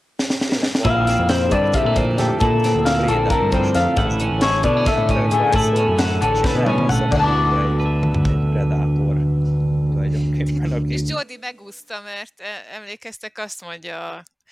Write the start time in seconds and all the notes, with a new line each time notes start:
0.19 snare
0.30 snare
0.41 snare
0.52 snare
0.63 snare
0.75 snare
0.85 A#1 A#2 E4 F5, kick, closed hi-hat
1.07 C4, snare, closed hi-hat
1.19 F2
1.29 E4 C5, snare, closed hi-hat
1.51 G2 D3 C4 D5, kick, closed hi-hat
1.74 G3 E5, kick, closed hi-hat
1.85 A#2 A3
1.96 F2 C4 C5, kick, closed hi-hat
2.18 A#2 A3 G4, snare, closed hi-hat
2.40 A#2 E4 A4, kick, closed hi-hat
2.64 C4, snare, closed hi-hat
2.75 D2
2.85 E4 F5, snare, closed hi-hat
3.08 A#1 D3 C4 A4, closed hi-hat
3.30 A3 A#4, kick, closed hi-hat
3.42 G2
3.52 F2 C4 C5, kick, closed hi-hat
3.75 F2 A3 F5, snare, closed hi-hat
3.97 A1 A2 E4 F#5, kick, closed hi-hat
4.20 C#4, closed hi-hat
4.31 A1
4.41 E4 C#5, snare, closed hi-hat
4.63 B2 D3 B3 D5, kick, closed hi-hat
4.77 C#4
4.86 A3 E5, kick, snare, closed hi-hat
4.98 A2
5.09 A2 C#4 C#5, kick, closed hi-hat
5.31 A2 A3 G#4, closed hi-hat
5.53 A2 E4 A4, kick, closed hi-hat
5.76 C#4, closed hi-hat
5.88 F#2
5.99 E4 F#5, snare, closed hi-hat
6.21 A1 D3 C#4 A4, closed hi-hat
6.44 A3 B4, kick, snare
6.55 B2
6.66 A2 C#4 C#5, high tom
6.78 mid tom
6.89 A1 A3 F#5, mid tom
7.11 D2 D5 F#5, kick, crash
7.17 D3 A5
7.22 B3 D6
7.27 E4
7.33 F#4
7.80 B4
7.86 E5
8.03 mid tom
8.14 floor tom
8.25 kick